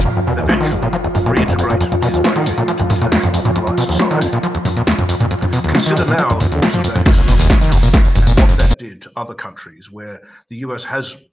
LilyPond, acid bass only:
\new Staff \with { instrumentName = "Acid bass" } { \clef bass \time 4/4 \tempo 4 = 137 f,16 f,16 b,16 ees,16 f16 ees16 ees,16 bes,16 f16 ees,16 ges,16 bes,16 ees,16 f,16 f,16 bes,16 | f,16 f,16 b,16 ees,16 f16 ees16 ees,16 bes,16 f16 ees,16 ges,16 bes,16 ees,16 f,16 f,16 bes,16 | f,16 f,16 b,16 ees,16 f16 ees16 ees,16 bes,16 f16 ees,16 ges,16 bes,16 ees,16 f,16 f,16 bes,16 | f,16 f,16 b,16 ees,16 f16 ees16 ees,16 bes,16 f16 ees,16 ees,16 ees,16 f16 f16 f,16 f,16 |
f,16 f,16 b,16 ees,16 f16 ees16 ees,16 bes,16 f16 ees,16 ges,16 bes,16 ees,16 f,16 f,16 bes,16 | }